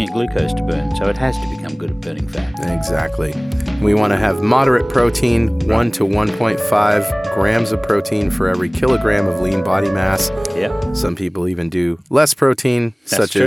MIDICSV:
0, 0, Header, 1, 5, 480
1, 0, Start_track
1, 0, Key_signature, 3, "major"
1, 0, Tempo, 652174
1, 289, Time_signature, 4, 2, 24, 8
1, 8160, End_track
2, 0, Start_track
2, 0, Title_t, "Vibraphone"
2, 0, Program_c, 0, 11
2, 67, Note_on_c, 0, 78, 84
2, 171, Note_off_c, 0, 78, 0
2, 305, Note_on_c, 0, 78, 87
2, 521, Note_off_c, 0, 78, 0
2, 542, Note_on_c, 0, 80, 92
2, 661, Note_off_c, 0, 80, 0
2, 677, Note_on_c, 0, 81, 100
2, 1121, Note_off_c, 0, 81, 0
2, 8160, End_track
3, 0, Start_track
3, 0, Title_t, "Tine electric piano"
3, 0, Program_c, 1, 4
3, 0, Control_c, 1, 64, 127
3, 0, Note_on_c, 1, 54, 61
3, 0, Note_on_c, 1, 61, 56
3, 0, Note_on_c, 1, 64, 55
3, 0, Note_on_c, 1, 68, 55
3, 0, Note_on_c, 1, 69, 56
3, 0, Note_on_c, 1, 71, 70
3, 248, Note_off_c, 1, 54, 0
3, 254, Note_off_c, 1, 61, 0
3, 260, Note_off_c, 1, 64, 0
3, 266, Note_off_c, 1, 68, 0
3, 268, Note_on_c, 1, 45, 61
3, 272, Note_off_c, 1, 69, 0
3, 277, Note_off_c, 1, 71, 0
3, 284, Note_on_c, 1, 52, 55
3, 297, Control_c, 1, 64, 0
3, 299, Note_on_c, 1, 56, 55
3, 310, Note_on_c, 1, 60, 46
3, 326, Note_on_c, 1, 71, 67
3, 353, Note_off_c, 1, 60, 0
3, 360, Note_on_c, 1, 61, 58
3, 433, Control_c, 1, 64, 127
3, 1871, Note_on_c, 1, 80, 57
3, 1967, Note_off_c, 1, 80, 0
3, 1983, Note_on_c, 1, 76, 65
3, 2104, Note_off_c, 1, 76, 0
3, 2114, Note_on_c, 1, 73, 66
3, 2169, Note_off_c, 1, 45, 0
3, 2177, Note_off_c, 1, 52, 0
3, 2184, Note_off_c, 1, 56, 0
3, 2198, Note_off_c, 1, 71, 0
3, 2215, Note_off_c, 1, 61, 0
3, 2220, Control_c, 1, 64, 0
3, 2337, Note_off_c, 1, 73, 0
3, 2346, Control_c, 1, 64, 127
3, 2458, Note_on_c, 1, 49, 54
3, 2462, Note_on_c, 1, 56, 47
3, 2464, Note_on_c, 1, 59, 54
3, 2698, Note_on_c, 1, 61, 64
3, 2784, Note_off_c, 1, 49, 0
3, 2786, Note_off_c, 1, 56, 0
3, 2787, Note_off_c, 1, 59, 0
3, 2819, Note_off_c, 1, 61, 0
3, 2832, Note_on_c, 1, 64, 75
3, 2936, Note_off_c, 1, 64, 0
3, 2936, Note_on_c, 1, 66, 79
3, 3173, Note_on_c, 1, 68, 91
3, 3180, Note_off_c, 1, 66, 0
3, 3297, Note_off_c, 1, 68, 0
3, 3313, Note_on_c, 1, 69, 92
3, 3410, Note_on_c, 1, 71, 92
3, 3416, Note_off_c, 1, 69, 0
3, 3896, Control_c, 1, 64, 0
3, 3898, Note_on_c, 1, 52, 51
3, 3901, Note_on_c, 1, 54, 46
3, 3907, Note_on_c, 1, 61, 55
3, 4041, Control_c, 1, 64, 127
3, 4100, Note_off_c, 1, 71, 0
3, 4224, Note_off_c, 1, 52, 0
3, 4226, Note_off_c, 1, 54, 0
3, 4229, Note_off_c, 1, 61, 0
3, 4621, Note_on_c, 1, 69, 77
3, 4754, Note_off_c, 1, 69, 0
3, 4756, Note_on_c, 1, 73, 85
3, 4801, Note_off_c, 1, 73, 0
3, 4862, Note_on_c, 1, 74, 89
3, 5101, Note_on_c, 1, 76, 101
3, 5102, Note_off_c, 1, 74, 0
3, 5234, Note_off_c, 1, 76, 0
3, 5242, Note_on_c, 1, 74, 89
3, 5341, Note_off_c, 1, 74, 0
3, 5348, Note_on_c, 1, 73, 89
3, 6029, Note_off_c, 1, 73, 0
3, 6059, Control_c, 1, 64, 0
3, 6061, Note_on_c, 1, 52, 54
3, 6064, Note_on_c, 1, 56, 47
3, 6067, Note_on_c, 1, 57, 52
3, 6068, Note_on_c, 1, 59, 58
3, 6196, Control_c, 1, 64, 127
3, 6543, Note_on_c, 1, 76, 85
3, 6662, Note_off_c, 1, 76, 0
3, 6671, Note_on_c, 1, 74, 78
3, 6745, Note_off_c, 1, 52, 0
3, 6747, Note_off_c, 1, 56, 0
3, 6748, Note_off_c, 1, 57, 0
3, 6749, Note_off_c, 1, 59, 0
3, 6765, Note_off_c, 1, 74, 0
3, 6774, Note_on_c, 1, 73, 86
3, 7018, Note_off_c, 1, 73, 0
3, 7019, Note_on_c, 1, 71, 87
3, 7140, Note_off_c, 1, 71, 0
3, 7156, Note_on_c, 1, 74, 89
3, 7201, Note_off_c, 1, 74, 0
3, 7258, Note_on_c, 1, 73, 87
3, 7498, Note_on_c, 1, 69, 81
3, 7500, Note_off_c, 1, 73, 0
3, 7619, Note_off_c, 1, 69, 0
3, 7633, Note_on_c, 1, 68, 84
3, 7852, Note_off_c, 1, 68, 0
3, 7875, Note_on_c, 1, 69, 90
3, 7979, Control_c, 1, 64, 0
3, 7984, Note_on_c, 1, 49, 51
3, 7985, Note_on_c, 1, 56, 47
3, 7991, Note_on_c, 1, 59, 60
3, 8116, Note_on_c, 1, 68, 81
3, 8117, Note_off_c, 1, 69, 0
3, 8119, Control_c, 1, 64, 127
3, 8160, Note_off_c, 1, 49, 0
3, 8160, Note_off_c, 1, 56, 0
3, 8160, Note_off_c, 1, 59, 0
3, 8160, Note_off_c, 1, 68, 0
3, 8160, End_track
4, 0, Start_track
4, 0, Title_t, "Sub bass"
4, 0, Program_c, 2, 38
4, 195, Note_on_c, 2, 32, 91
4, 273, Note_off_c, 2, 32, 0
4, 292, Note_on_c, 2, 33, 107
4, 1116, Note_off_c, 2, 33, 0
4, 1740, Note_on_c, 2, 35, 88
4, 1841, Note_off_c, 2, 35, 0
4, 1977, Note_on_c, 2, 32, 82
4, 2079, Note_off_c, 2, 32, 0
4, 2114, Note_on_c, 2, 32, 89
4, 2192, Note_off_c, 2, 32, 0
4, 2214, Note_on_c, 2, 33, 91
4, 2399, Note_off_c, 2, 33, 0
4, 2600, Note_on_c, 2, 37, 85
4, 2675, Note_off_c, 2, 37, 0
4, 2697, Note_on_c, 2, 35, 87
4, 2881, Note_off_c, 2, 35, 0
4, 3073, Note_on_c, 2, 33, 79
4, 3152, Note_off_c, 2, 33, 0
4, 3420, Note_on_c, 2, 32, 48
4, 3471, Note_off_c, 2, 32, 0
4, 3542, Note_on_c, 2, 32, 91
4, 3624, Note_off_c, 2, 32, 0
4, 3661, Note_on_c, 2, 33, 95
4, 3844, Note_off_c, 2, 33, 0
4, 3901, Note_on_c, 2, 38, 99
4, 4271, Note_off_c, 2, 38, 0
4, 6055, Note_on_c, 2, 30, 101
4, 6240, Note_off_c, 2, 30, 0
4, 6439, Note_on_c, 2, 33, 90
4, 6515, Note_off_c, 2, 33, 0
4, 6542, Note_on_c, 2, 32, 89
4, 6724, Note_off_c, 2, 32, 0
4, 6915, Note_on_c, 2, 30, 93
4, 6993, Note_off_c, 2, 30, 0
4, 7258, Note_on_c, 2, 28, 50
4, 7310, Note_off_c, 2, 28, 0
4, 7381, Note_on_c, 2, 28, 91
4, 7464, Note_off_c, 2, 28, 0
4, 7498, Note_on_c, 2, 30, 102
4, 7682, Note_off_c, 2, 30, 0
4, 7876, Note_on_c, 2, 32, 99
4, 7953, Note_off_c, 2, 32, 0
4, 7975, Note_on_c, 2, 33, 101
4, 8160, Note_off_c, 2, 33, 0
4, 8160, End_track
5, 0, Start_track
5, 0, Title_t, "Drums"
5, 48, Note_on_c, 9, 42, 51
5, 121, Note_off_c, 9, 42, 0
5, 282, Note_on_c, 9, 42, 75
5, 287, Note_on_c, 9, 36, 94
5, 356, Note_off_c, 9, 42, 0
5, 361, Note_off_c, 9, 36, 0
5, 526, Note_on_c, 9, 42, 57
5, 546, Note_on_c, 9, 38, 33
5, 599, Note_off_c, 9, 42, 0
5, 619, Note_off_c, 9, 38, 0
5, 667, Note_on_c, 9, 42, 33
5, 672, Note_on_c, 9, 36, 86
5, 741, Note_off_c, 9, 42, 0
5, 746, Note_off_c, 9, 36, 0
5, 768, Note_on_c, 9, 42, 72
5, 783, Note_on_c, 9, 38, 117
5, 842, Note_off_c, 9, 42, 0
5, 857, Note_off_c, 9, 38, 0
5, 998, Note_on_c, 9, 46, 45
5, 1072, Note_off_c, 9, 46, 0
5, 1141, Note_on_c, 9, 42, 31
5, 1214, Note_off_c, 9, 42, 0
5, 1243, Note_on_c, 9, 42, 80
5, 1316, Note_off_c, 9, 42, 0
5, 1386, Note_on_c, 9, 36, 86
5, 1459, Note_off_c, 9, 36, 0
5, 1490, Note_on_c, 9, 42, 70
5, 1564, Note_off_c, 9, 42, 0
5, 1607, Note_on_c, 9, 42, 33
5, 1615, Note_on_c, 9, 36, 73
5, 1680, Note_off_c, 9, 42, 0
5, 1689, Note_off_c, 9, 36, 0
5, 1715, Note_on_c, 9, 42, 74
5, 1747, Note_on_c, 9, 38, 91
5, 1789, Note_off_c, 9, 42, 0
5, 1820, Note_off_c, 9, 38, 0
5, 1969, Note_on_c, 9, 42, 57
5, 1983, Note_on_c, 9, 38, 34
5, 2043, Note_off_c, 9, 42, 0
5, 2056, Note_off_c, 9, 38, 0
5, 2103, Note_on_c, 9, 42, 31
5, 2177, Note_off_c, 9, 42, 0
5, 2203, Note_on_c, 9, 42, 67
5, 2209, Note_on_c, 9, 36, 94
5, 2277, Note_off_c, 9, 42, 0
5, 2283, Note_off_c, 9, 36, 0
5, 2447, Note_on_c, 9, 42, 53
5, 2467, Note_on_c, 9, 38, 33
5, 2521, Note_off_c, 9, 42, 0
5, 2541, Note_off_c, 9, 38, 0
5, 2588, Note_on_c, 9, 42, 35
5, 2594, Note_on_c, 9, 36, 85
5, 2662, Note_off_c, 9, 42, 0
5, 2668, Note_off_c, 9, 36, 0
5, 2693, Note_on_c, 9, 42, 71
5, 2708, Note_on_c, 9, 38, 112
5, 2767, Note_off_c, 9, 42, 0
5, 2782, Note_off_c, 9, 38, 0
5, 2922, Note_on_c, 9, 42, 59
5, 2996, Note_off_c, 9, 42, 0
5, 3167, Note_on_c, 9, 42, 75
5, 3240, Note_off_c, 9, 42, 0
5, 3415, Note_on_c, 9, 42, 63
5, 3489, Note_off_c, 9, 42, 0
5, 3537, Note_on_c, 9, 36, 74
5, 3611, Note_off_c, 9, 36, 0
5, 3636, Note_on_c, 9, 42, 72
5, 3668, Note_on_c, 9, 38, 92
5, 3710, Note_off_c, 9, 42, 0
5, 3741, Note_off_c, 9, 38, 0
5, 3892, Note_on_c, 9, 42, 53
5, 3965, Note_off_c, 9, 42, 0
5, 4126, Note_on_c, 9, 42, 71
5, 4130, Note_on_c, 9, 36, 100
5, 4199, Note_off_c, 9, 42, 0
5, 4204, Note_off_c, 9, 36, 0
5, 4370, Note_on_c, 9, 42, 55
5, 4390, Note_on_c, 9, 38, 32
5, 4443, Note_off_c, 9, 42, 0
5, 4463, Note_off_c, 9, 38, 0
5, 4510, Note_on_c, 9, 42, 34
5, 4514, Note_on_c, 9, 36, 82
5, 4584, Note_off_c, 9, 42, 0
5, 4588, Note_off_c, 9, 36, 0
5, 4614, Note_on_c, 9, 42, 70
5, 4629, Note_on_c, 9, 38, 118
5, 4688, Note_off_c, 9, 42, 0
5, 4703, Note_off_c, 9, 38, 0
5, 4843, Note_on_c, 9, 42, 62
5, 4917, Note_off_c, 9, 42, 0
5, 5087, Note_on_c, 9, 42, 78
5, 5161, Note_off_c, 9, 42, 0
5, 5226, Note_on_c, 9, 36, 82
5, 5300, Note_off_c, 9, 36, 0
5, 5332, Note_on_c, 9, 42, 67
5, 5405, Note_off_c, 9, 42, 0
5, 5456, Note_on_c, 9, 36, 74
5, 5530, Note_off_c, 9, 36, 0
5, 5554, Note_on_c, 9, 42, 72
5, 5585, Note_on_c, 9, 38, 93
5, 5627, Note_off_c, 9, 42, 0
5, 5659, Note_off_c, 9, 38, 0
5, 5696, Note_on_c, 9, 36, 87
5, 5770, Note_off_c, 9, 36, 0
5, 5807, Note_on_c, 9, 42, 53
5, 5880, Note_off_c, 9, 42, 0
5, 6042, Note_on_c, 9, 42, 72
5, 6049, Note_on_c, 9, 36, 100
5, 6116, Note_off_c, 9, 42, 0
5, 6123, Note_off_c, 9, 36, 0
5, 6287, Note_on_c, 9, 42, 56
5, 6307, Note_on_c, 9, 38, 34
5, 6361, Note_off_c, 9, 42, 0
5, 6380, Note_off_c, 9, 38, 0
5, 6426, Note_on_c, 9, 42, 36
5, 6434, Note_on_c, 9, 36, 89
5, 6500, Note_off_c, 9, 42, 0
5, 6507, Note_off_c, 9, 36, 0
5, 6532, Note_on_c, 9, 42, 74
5, 6547, Note_on_c, 9, 38, 119
5, 6606, Note_off_c, 9, 42, 0
5, 6621, Note_off_c, 9, 38, 0
5, 6759, Note_on_c, 9, 42, 61
5, 6833, Note_off_c, 9, 42, 0
5, 7005, Note_on_c, 9, 42, 81
5, 7078, Note_off_c, 9, 42, 0
5, 7252, Note_on_c, 9, 42, 69
5, 7326, Note_off_c, 9, 42, 0
5, 7376, Note_on_c, 9, 36, 80
5, 7450, Note_off_c, 9, 36, 0
5, 7473, Note_on_c, 9, 42, 78
5, 7505, Note_on_c, 9, 38, 94
5, 7547, Note_off_c, 9, 42, 0
5, 7579, Note_off_c, 9, 38, 0
5, 7730, Note_on_c, 9, 42, 54
5, 7804, Note_off_c, 9, 42, 0
5, 7964, Note_on_c, 9, 42, 75
5, 7970, Note_on_c, 9, 36, 105
5, 8038, Note_off_c, 9, 42, 0
5, 8044, Note_off_c, 9, 36, 0
5, 8160, End_track
0, 0, End_of_file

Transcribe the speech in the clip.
it glucose to burn. So it has to become good at burning fat. Exactly. And we want to have moderate protein, 1 to 1.5 grams of protein for every kilogram of lean body mass. Yep. Some people even do less protein, That's such true.